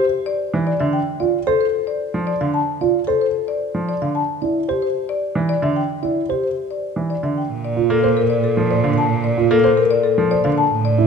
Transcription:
0.00 0.17 C5 medium
0.26 0.44 D5 medium
0.54 0.71 E3 medium
0.67 0.84 D5 medium
0.80 0.98 D3 medium
0.80 0.97 E5 medium
0.93 1.11 G5 medium
1.20 1.38 F4 soft
1.20 1.38 D5 medium
1.47 1.65 A4 medium
1.47 1.65 C5 medium
1.61 1.78 C5 soft
1.87 2.05 D5 medium
2.14 2.32 F3 soft
2.27 2.45 D5 medium
2.41 2.58 D3 medium
2.41 2.58 F5 soft
2.54 2.72 A5 medium
2.81 2.99 F4 soft
2.81 2.99 D5 soft
3.07 3.25 A4 medium
3.07 3.25 C5 medium
3.21 3.39 C5 soft
3.48 3.66 D5 medium
3.75 3.92 F3 soft
3.89 4.06 D5 medium
4.02 4.19 D3 soft
4.02 4.19 F5 soft
4.15 4.32 A5 soft
4.42 4.59 E4 soft
4.42 4.59 D5 soft
4.69 4.86 G4 medium
4.69 4.86 C5 medium
4.82 5.00 C5 soft
5.09 5.26 D5 medium
5.35 5.53 E3 soft
5.49 5.66 D5 medium
5.62 5.80 D3 medium
5.62 5.80 E5 medium
5.76 5.93 G5 medium
6.02 6.20 E4 soft
6.02 6.20 D5 soft
6.29 6.47 G4 medium
6.29 6.47 C5 medium
6.44 6.60 C5 soft
6.71 6.87 D5 soft
6.96 7.14 E3 soft
7.10 7.27 D5 soft
7.23 7.41 D3 soft
7.23 7.41 E5 soft
7.38 7.54 G5 soft
7.50 10.57 A#2 medium
7.65 7.81 D5 soft
7.77 7.94 F4 soft
7.90 8.07 A#3 medium
7.90 8.08 A4 medium
8.03 8.21 C5 medium
8.03 8.21 C5 soft
8.17 8.34 A#4 soft
8.30 8.48 D5 medium
8.44 8.61 A4 soft
8.57 8.74 F3 soft
8.70 8.88 C5 soft
8.70 8.88 D5 medium
8.84 9.01 D3 medium
8.84 9.01 F5 medium
8.98 9.15 A5 medium
9.24 9.41 D5 medium
9.37 9.55 F4 medium
9.51 9.68 A#3 medium
9.51 9.68 A4 medium
9.64 9.81 C5 medium
9.64 9.82 C5 medium
9.77 9.95 A#4 medium
9.91 10.08 D5 medium
10.04 10.21 A4 medium
10.18 10.35 F3 medium
10.31 10.49 C5 medium
10.31 10.49 D5 medium
10.44 10.62 D3 medium
10.44 10.62 F5 medium
10.58 10.75 A5 medium
10.72 11.06 A2 medium
10.85 11.02 D5 medium
10.98 11.06 E4 medium

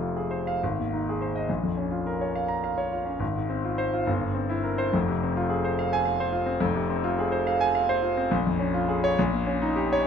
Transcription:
0.00 0.58 F1 soft
0.00 0.59 F2 medium
0.00 0.64 C3 soft
0.00 0.25 F4 soft
0.17 0.41 G#4 soft
0.31 0.56 C5 soft
0.47 0.62 F5 medium
0.63 1.47 G#1 medium
0.79 1.02 D#2 soft
0.93 1.15 D#4 soft
1.09 1.30 G#4 medium
1.22 1.44 C5 soft
1.36 1.49 D#5 medium
1.49 3.18 A#1 medium
1.63 1.87 F2 soft
1.77 2.01 C#4 soft
1.91 2.15 F4 soft
2.07 2.30 A#4 medium
2.21 2.45 C#5 soft
2.35 2.59 F5 medium
2.48 2.72 A#5 medium
2.64 2.87 F5 medium
2.78 3.01 C#5 medium
2.92 3.16 F4 soft
3.05 3.21 C#4 soft
3.20 4.04 G#1 medium
3.35 3.59 G#2 soft
3.49 3.73 C4 soft
3.65 3.88 F4 soft
3.78 4.02 C5 medium
3.94 4.08 F4 medium
4.07 4.91 G1 medium
4.21 4.44 G2 soft
4.35 4.58 C4 medium
4.50 4.73 E4 medium
4.64 4.88 A#4 medium
4.78 4.94 C5 medium
4.93 6.57 F1 medium
4.93 6.58 F2 medium
5.09 5.31 C3 medium
5.23 5.46 C4 medium
5.37 5.59 F4 medium
5.49 5.72 G#4 medium
5.65 5.87 C5 medium
5.79 6.01 F5 medium
5.93 6.15 G#5 medium
6.05 6.28 F5 medium
6.20 6.42 C5 medium
6.32 6.55 F4 medium
6.46 6.61 C4 medium
6.60 8.27 F1 medium
6.60 8.28 F2 medium
6.76 6.98 C3 medium
6.90 7.13 C4 medium
7.04 7.27 F4 medium
7.18 7.42 G#4 medium
7.32 7.56 C5 medium
7.47 7.70 F5 medium
7.61 7.84 G#5 medium
7.75 7.98 F5 medium
7.89 8.12 C5 medium
8.02 8.26 F4 medium
8.17 8.32 C4 medium
8.31 9.15 A#1 medium
8.47 8.70 F2 medium
8.59 8.83 C#4 medium
8.74 8.97 F4 medium
8.88 9.12 G#4 medium
9.04 9.18 C#5 medium
9.19 10.05 A#1 medium
9.33 9.56 A#2 medium
9.47 9.71 C#4 medium
9.62 9.86 D#4 medium
9.76 10.01 G4 medium
9.93 10.06 C#5 medium

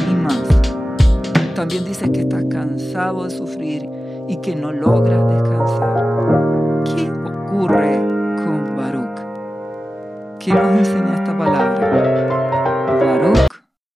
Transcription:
0.00 2.01 C3 medium
0.00 2.01 F3 medium
0.00 2.01 G3 medium
0.00 2.01 A#3 medium
0.00 2.01 C4 medium
0.00 2.02 D#4 medium
0.00 2.01 G4 medium
0.00 2.03 A#4 medium
0.00 2.04 D5 medium
0.29 closed hi-hat medium
0.29 tambourine medium
0.50 kick medium
0.50 closed hi-hat soft
0.64 closed hi-hat medium
0.99 kick medium
0.99 closed hi-hat medium
0.99 tambourine medium
1.24 closed hi-hat soft
1.35 finger snap medium
1.35 snare loud
1.35 closed hi-hat medium
1.70 closed hi-hat medium
1.70 tambourine medium
2.04 4.83 C3 medium
2.04 4.84 C4 medium
2.04 4.84 D#4 medium
2.08 4.85 A#4 medium
2.08 4.86 D5 medium
4.86 6.25 A#2 medium
4.86 6.26 A#3 medium
4.86 5.58 G#4 medium
4.91 5.58 C5 medium
4.91 5.59 C#5 medium
5.60 5.80 C#5 soft
5.60 5.80 A#5 medium
5.82 5.94 A#4 medium
5.82 5.94 G5 medium
5.95 6.16 G#4 medium
5.95 6.15 F5 medium
6.17 6.50 F4 soft
6.17 6.30 C#5 medium
6.27 7.66 D#3 medium
6.27 7.67 A#3 medium
6.27 7.68 G4 medium
6.32 7.69 C#5 medium
6.32 7.70 F5 medium
7.68 10.47 G#3 medium
7.68 10.48 D#4 medium
7.68 10.49 A#4 medium
7.73 10.50 C5 medium
7.73 10.51 F5 medium
10.50 11.90 G3 medium
10.50 11.90 G4 medium
10.50 10.87 A#4 medium
10.55 10.88 C#5 medium
10.55 10.89 F5 medium
11.46 11.58 C#5 soft
11.46 11.58 A#5 medium
11.59 11.80 A#4 medium
11.59 11.80 G5 medium
11.82 12.15 A4 medium
11.82 12.14 F5 medium
11.91 13.31 C3 medium
11.91 13.32 C4 medium
11.91 12.29 A#4 medium
11.96 12.29 C#5 medium
11.96 12.04 D#5 medium
12.04 12.29 E5 medium
12.30 12.51 E5 medium
12.30 12.50 C6 medium
12.52 12.64 C#5 soft
12.52 12.64 A#5 medium
12.65 12.86 A#4 soft
12.65 12.86 G5 medium
12.87 13.00 G4 medium
12.87 12.99 E5 medium
13.01 13.21 E4 soft
13.01 13.21 C#5 medium
13.23 13.48 E4 soft
13.23 13.48 C5 medium
13.33 13.48 C2 medium
13.33 13.48 C3 medium
13.33 13.48 C4 medium
13.33 13.48 A#4 medium
13.33 closed hi-hat medium
13.33 crash medium
13.38 13.48 D5 medium
13.38 13.48 D#5 medium

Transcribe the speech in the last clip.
y más. También dices que estás cansado de sufrir y que no logras descansar. ¿Qué ocurre con Baruch? ¿Qué nos enseña esta palabra? Baruch